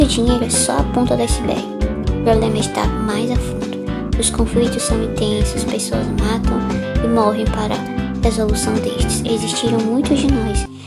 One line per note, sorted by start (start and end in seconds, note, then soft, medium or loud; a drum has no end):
0.01 0.34 A1 medium
0.01 0.20 C4 medium
0.01 0.15 G4 medium
0.01 0.14 B4 medium
0.01 kick loud
0.01 closed hi-hat medium
0.16 muted clean electric guitar stroke soft
0.26 0.74 A3 medium
0.26 0.34 B3 soft
0.26 0.74 E4 medium
0.26 0.74 G4 medium
0.26 0.40 A4 medium
0.26 0.74 B4 medium
0.26 muted clean electric guitar stroke soft
0.26 kick medium
0.26 closed hi-hat medium
0.34 0.77 C4 medium
0.40 0.62 E2 medium
0.40 0.51 C4 soft
0.40 0.52 G4 medium
0.40 0.52 B4 soft
0.40 snare soft
0.52 0.82 C5 medium
0.52 muted clean electric guitar stroke soft
0.52 snare loud
0.52 closed hi-hat medium
0.66 0.77 C4 medium
0.66 0.78 G4 medium
0.66 0.79 B4 medium
0.66 snare soft
0.78 1.00 C2 medium
0.78 1.05 A3 medium
0.78 0.94 C4 medium
0.78 1.05 C4 medium
0.78 1.05 E4 medium
0.78 0.92 G4 medium
0.78 1.05 G4 medium
0.78 1.83 G#4 medium
0.78 0.92 B4 medium
0.78 1.05 B4 medium
0.78 kick loud
0.78 closed hi-hat medium
0.93 muted clean electric guitar stroke medium
1.04 1.16 G#1 medium
1.04 closed hi-hat medium
1.18 1.28 G#2 medium
1.18 muted clean electric guitar stroke soft
1.29 1.48 D4 medium
1.29 1.43 F#4 medium
1.29 1.42 C5 medium
1.29 kick medium
1.29 closed hi-hat medium
1.43 1.54 D#2 medium
1.43 1.78 G#3 medium
1.43 1.78 D4 medium
1.43 1.78 D#4 medium
1.43 1.78 F#4 medium
1.43 1.78 C5 medium
1.43 muted clean electric guitar stroke soft
1.55 muted clean electric guitar stroke soft
1.55 snare loud
1.55 closed hi-hat medium
1.69 muted clean electric guitar stroke soft
1.80 2.02 D2 medium
1.80 2.04 G#3 medium
1.80 1.99 D4 medium
1.80 2.04 D4 medium
1.80 2.04 D#4 medium
1.80 1.94 F#4 medium
1.80 2.05 F#4 medium
1.80 1.93 C5 medium
1.80 2.05 C5 loud
1.80 kick medium
1.80 closed hi-hat medium
1.94 muted clean electric guitar stroke soft
2.06 2.28 G1 medium
2.06 3.00 G3 medium
2.06 3.00 B3 medium
2.06 2.26 D4 medium
2.06 3.00 D4 medium
2.06 3.00 F#4 soft
2.06 2.20 F#4 medium
2.06 3.00 B4 medium
2.06 2.19 B4 medium
2.06 2.62 B4 medium
2.06 kick loud
2.06 closed hi-hat medium
2.20 muted clean electric guitar stroke soft
2.32 2.66 G1 medium
2.32 muted clean electric guitar stroke soft
2.32 kick medium
2.32 closed hi-hat medium
2.46 2.58 D4 soft
2.46 2.58 F#4 soft
2.46 2.59 B4 medium
2.46 snare soft
2.59 2.85 G4 medium
2.59 snare loud
2.59 closed hi-hat medium
2.72 2.83 D4 medium
2.72 2.83 F#4 medium
2.72 2.84 B4 medium
2.84 3.05 B1 medium
2.84 2.99 D4 medium
2.84 2.98 F#4 medium
2.84 3.13 A4 medium
2.84 2.96 B4 medium
2.84 kick medium
2.84 closed hi-hat medium
2.97 muted clean electric guitar stroke soft
3.09 3.56 G3 medium
3.09 3.57 B3 medium
3.09 3.57 D4 medium
3.09 3.57 F#4 medium
3.09 3.88 B4 medium
3.09 3.57 D5 medium
3.09 muted clean electric guitar stroke soft
3.09 closed hi-hat medium
3.24 muted clean electric guitar stroke soft
3.35 3.57 F#1 medium
3.35 kick medium
3.35 closed hi-hat medium
3.50 muted clean electric guitar stroke soft
3.61 4.13 G3 medium
3.61 4.14 B3 medium
3.61 4.14 D4 medium
3.61 4.14 F#4 medium
3.61 4.14 B4 medium
3.61 muted clean electric guitar stroke soft
3.61 snare loud
3.61 closed hi-hat medium
3.75 muted clean electric guitar stroke soft
3.87 4.09 A1 medium
3.87 4.06 D4 medium
3.87 4.01 F#4 medium
3.87 4.01 B4 medium
3.87 closed hi-hat medium
4.02 muted clean electric guitar stroke soft
4.13 4.46 D2 medium
4.13 4.32 F4 medium
4.13 4.28 C5 medium
4.13 4.26 E5 medium
4.13 kick loud
4.13 closed hi-hat medium
4.28 muted clean electric guitar stroke soft
4.37 4.85 F3 medium
4.37 4.86 C4 medium
4.37 4.86 D4 medium
4.37 4.86 E4 medium
4.37 4.86 A4 medium
4.37 muted clean electric guitar stroke soft
4.37 kick medium
4.37 closed hi-hat medium
4.53 4.74 C2 medium
4.53 4.64 F4 soft
4.53 4.65 C5 medium
4.53 4.65 E5 medium
4.64 4.81 C5 medium
4.64 muted clean electric guitar stroke soft
4.64 snare loud
4.64 closed hi-hat medium
4.79 4.89 F4 medium
4.79 4.90 C5 medium
4.79 4.94 D5 medium
4.79 4.90 E5 medium
4.90 5.11 A1 medium
4.90 5.16 F3 medium
4.90 5.16 C4 medium
4.90 5.17 D4 medium
4.90 5.17 E4 medium
4.90 5.05 F4 medium
4.90 5.17 G4 medium
4.90 5.94 B4 medium
4.90 5.04 C5 medium
4.90 5.03 E5 medium
4.90 kick medium
4.90 closed hi-hat medium
5.05 muted clean electric guitar stroke soft
5.16 5.27 G1 medium
5.16 closed hi-hat medium
5.30 5.40 G2 medium
5.30 muted clean electric guitar stroke soft
5.41 5.60 F4 medium
5.41 5.55 B4 medium
5.41 5.54 E5 medium
5.41 kick medium
5.41 closed hi-hat medium
5.55 5.66 D2 medium
5.55 5.89 G3 medium
5.55 5.89 B3 medium
5.55 5.89 E4 medium
5.55 5.90 F4 medium
5.55 5.90 A4 loud
5.55 muted clean electric guitar stroke soft
5.67 muted clean electric guitar stroke soft
5.67 snare loud
5.67 closed hi-hat medium
5.80 muted clean electric guitar stroke soft
5.92 6.14 G1 medium
5.92 6.16 G3 medium
5.92 6.16 B3 medium
5.92 6.17 E4 medium
5.92 6.11 F4 medium
5.92 6.17 F4 medium
5.92 6.17 A4 medium
5.92 6.06 B4 medium
5.92 6.05 E5 medium
5.92 closed hi-hat medium
6.06 muted clean electric guitar stroke soft
6.17 6.40 C2 medium
6.17 7.12 G3 medium
6.17 7.12 B3 medium
6.17 7.12 C4 medium
6.17 7.12 E4 medium
6.17 6.37 G4 medium
6.17 6.31 B4 medium
6.17 7.12 B4 medium
6.17 6.31 E5 medium
6.17 kick medium
6.17 closed hi-hat medium
6.32 muted clean electric guitar stroke soft
6.43 6.77 C2 medium
6.43 6.75 A4 medium
6.43 muted clean electric guitar stroke soft
6.43 kick medium
6.43 closed hi-hat medium
6.57 6.68 G4 soft
6.57 6.68 B4 medium
6.57 6.69 E5 medium
6.57 snare soft
6.69 muted clean electric guitar stroke soft
6.69 snare loud
6.69 closed hi-hat medium
6.73 6.99 C5 medium
6.82 6.93 G4 medium
6.82 6.94 B4 medium
6.82 6.95 E5 medium
6.94 7.17 E2 medium
6.94 7.10 G4 medium
6.94 7.08 B4 medium
6.94 7.25 D5 loud
6.94 7.07 E5 medium
6.94 kick medium
6.94 closed hi-hat medium
7.08 muted clean electric guitar stroke soft
7.20 7.67 G3 medium
7.20 7.67 B3 medium
7.20 7.67 C4 medium
7.20 7.68 E4 medium
7.20 7.68 B4 medium
7.20 7.48 C5 medium
7.20 closed hi-hat medium
7.34 muted clean electric guitar stroke soft
7.45 7.68 B1 medium
7.45 7.65 G4 medium
7.45 7.60 A4 medium
7.45 7.60 B4 medium
7.45 7.58 E5 medium
7.45 kick medium
7.45 closed hi-hat medium
7.59 muted clean electric guitar stroke soft
7.71 8.23 G3 medium
7.71 8.23 B3 medium
7.71 8.23 C4 medium
7.71 8.23 E4 medium
7.71 8.10 G4 medium
7.71 8.24 B4 medium
7.71 muted clean electric guitar stroke soft
7.71 snare loud
7.71 closed hi-hat medium
7.85 muted clean electric guitar stroke soft
7.96 8.24 C2 medium
7.96 8.16 G4 medium
7.96 8.11 B4 medium
7.96 8.09 E5 medium
7.96 closed hi-hat medium
8.10 muted clean electric guitar stroke soft
8.10 snare soft
8.23 8.56 B1 loud
8.23 8.42 F4 medium
8.23 8.37 A4 medium
8.23 8.36 D5 medium
8.23 kick loud
8.23 closed hi-hat medium
8.37 muted clean electric guitar stroke soft
8.48 8.95 A3 medium
8.48 8.95 B3 medium
8.48 8.95 D4 medium
8.48 8.96 F4 medium
8.48 8.96 B4 medium
8.48 muted clean electric guitar stroke soft
8.48 kick medium
8.48 closed hi-hat medium
8.52 8.75 G4 medium
8.62 8.84 F2 medium
8.62 8.73 F4 soft
8.62 8.74 A4 medium
8.62 8.74 D5 medium
8.74 9.00 B4 medium
8.74 muted clean electric guitar stroke soft
8.74 snare loud
8.74 closed hi-hat medium
8.88 8.99 F4 medium
8.88 9.00 A4 medium
8.88 9.00 D5 medium
8.98 9.22 D2 medium
8.98 9.25 A3 medium
8.98 9.26 B3 medium
8.98 9.26 D4 medium
8.98 9.26 F4 medium
8.98 9.16 F4 medium
8.98 9.14 G4 medium
8.98 9.14 A4 medium
8.98 9.26 B4 medium
8.98 9.13 D5 medium
8.98 kick loud
8.98 closed hi-hat medium
9.14 muted clean electric guitar stroke soft
9.26 9.38 E2 medium
9.26 10.01 G#4 medium
9.26 snare medium
9.40 9.50 E3 medium
9.40 muted clean electric guitar stroke soft
9.51 9.71 G#4 medium
9.51 9.65 C5 medium
9.51 9.64 D5 medium
9.51 snare medium
9.64 9.76 B2 medium
9.64 9.99 G#3 medium
9.64 9.99 C4 medium
9.64 9.99 D4 medium
9.64 10.00 E4 medium
9.64 10.00 B4 medium
9.64 muted clean electric guitar stroke soft
9.64 snare soft
9.77 muted clean electric guitar stroke soft
9.77 snare medium
9.92 muted clean electric guitar stroke soft
10.01 10.25 D2 medium
10.01 10.26 G#3 medium
10.01 10.26 C4 medium
10.01 10.26 D4 medium
10.01 10.26 E4 medium
10.01 10.27 B4 medium
10.01 snare medium
10.17 muted clean electric guitar stroke soft
10.17 snare medium
10.28 10.51 C2 loud
10.28 10.48 E4 medium
10.28 10.66 G4 medium
10.28 10.42 A4 medium
10.28 10.41 D5 medium
10.28 kick loud
10.28 crash medium
10.28 muted conga soft
10.42 muted clean electric guitar stroke medium
10.53 10.66 G3 medium
10.53 10.66 C4 medium
10.53 10.66 D4 medium
10.53 10.66 E4 medium
10.53 10.66 A4 medium
10.53 muted clean electric guitar stroke soft
10.53 kick medium
10.53 closed hi-hat medium
10.53 muted conga soft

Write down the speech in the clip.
o dinheiro é só a ponta do iceberg. O problema está mais a fundo. Os conflitos são intensos, pessoas matam e morrem para resolução destes. Existiram muitos de nós